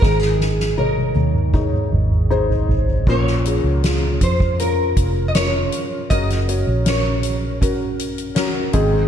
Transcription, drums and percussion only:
0.02 kick medium
0.02 snare soft
0.22 snare soft
0.40 snare soft
0.60 snare soft
0.78 high tom medium
0.98 high tom soft
1.16 high tom medium
1.35 mid tom medium
1.54 kick medium
1.54 mid tom medium
1.73 mid tom medium
1.91 mid tom medium
2.11 mid tom medium
2.30 mid tom medium
2.50 floor tom medium
2.69 floor tom medium
2.87 floor tom medium
3.07 kick medium
3.07 crash medium
3.27 snare soft
3.45 closed hi-hat medium
3.84 snare medium
3.84 closed hi-hat medium
4.21 kick medium
4.21 closed hi-hat medium
4.40 kick medium
4.59 closed hi-hat medium
4.97 kick medium
4.97 closed hi-hat medium
5.35 snare medium
5.35 closed hi-hat medium
5.72 closed hi-hat medium
6.11 kick medium
6.11 closed hi-hat medium
6.30 snare soft
6.30 closed hi-hat soft
6.49 closed hi-hat medium
6.86 snare loud
6.86 closed hi-hat medium
7.23 closed hi-hat medium
7.62 kick medium
7.62 closed hi-hat medium
8.00 closed hi-hat medium
8.18 closed hi-hat soft
8.36 snare medium
8.36 closed hi-hat medium
8.73 kick medium
8.73 closed hi-hat medium

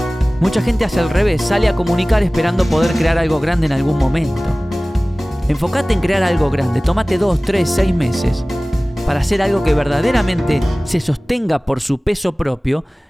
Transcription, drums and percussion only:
0.10 closed hi-hat medium
0.21 kick loud
0.21 closed hi-hat medium
0.45 cross-stick medium
0.45 closed hi-hat medium
0.57 closed hi-hat medium
0.68 kick medium
0.68 closed hi-hat medium
0.81 cross-stick medium
0.92 closed hi-hat loud
1.04 closed hi-hat medium
1.15 kick loud
1.15 closed hi-hat medium
1.39 cross-stick medium
1.39 closed hi-hat loud
1.51 closed hi-hat medium
1.63 kick loud
1.63 closed hi-hat medium
1.87 cross-stick medium
1.87 closed hi-hat medium
1.99 closed hi-hat medium
2.10 kick loud
2.10 closed hi-hat medium
2.34 cross-stick medium
2.34 closed hi-hat medium
2.46 closed hi-hat medium
2.58 kick medium
2.58 snare medium
2.70 snare medium
2.82 snare loud
2.94 snare loud
3.06 kick loud
3.06 closed hi-hat medium
3.30 cross-stick medium
3.30 closed hi-hat medium
3.41 closed hi-hat medium
3.53 kick medium
3.53 closed hi-hat medium
3.65 cross-stick medium
3.76 closed hi-hat medium
3.89 closed hi-hat medium
4.00 kick loud
4.00 cross-stick medium
4.00 closed hi-hat medium
4.24 closed hi-hat medium
4.36 cross-stick medium
4.36 closed hi-hat medium
4.48 kick medium
4.48 closed hi-hat medium
4.72 cross-stick medium
4.72 closed hi-hat medium
4.84 closed hi-hat medium
4.95 kick loud
4.95 closed hi-hat medium
5.19 cross-stick medium
5.19 closed hi-hat medium
5.31 closed hi-hat medium
5.42 kick medium
5.42 closed hi-hat medium
5.54 cross-stick medium
5.66 closed hi-hat medium
5.78 closed hi-hat medium
5.90 kick loud
5.90 cross-stick medium
5.90 closed hi-hat medium
6.14 closed hi-hat medium
6.25 cross-stick medium
6.25 closed hi-hat medium
6.37 kick medium
6.37 closed hi-hat medium
6.61 closed hi-hat medium
6.73 closed hi-hat medium
6.84 kick loud
6.84 closed hi-hat medium
7.08 cross-stick medium
7.08 closed hi-hat medium
7.20 closed hi-hat medium
7.31 kick medium
7.31 closed hi-hat medium
7.44 cross-stick medium
7.55 closed hi-hat medium
7.67 closed hi-hat medium
7.78 kick loud
7.78 cross-stick medium
7.78 closed hi-hat medium
8.02 closed hi-hat medium
8.14 cross-stick medium
8.14 closed hi-hat medium
8.25 kick medium
8.25 closed hi-hat medium
8.49 cross-stick medium
8.49 closed hi-hat medium
8.62 closed hi-hat medium
8.73 kick loud
8.73 closed hi-hat medium
8.97 cross-stick medium
8.97 closed hi-hat medium
9.09 closed hi-hat medium
9.20 kick medium
9.20 closed hi-hat medium
9.33 cross-stick medium
9.44 closed hi-hat medium
9.56 closed hi-hat medium
9.67 kick loud
9.67 cross-stick medium
9.67 closed hi-hat medium
9.91 closed hi-hat medium
10.03 cross-stick medium
10.03 closed hi-hat medium
10.15 kick medium
10.15 snare medium
10.38 mid tom medium
10.50 floor tom medium
10.61 kick loud
10.61 crash medium

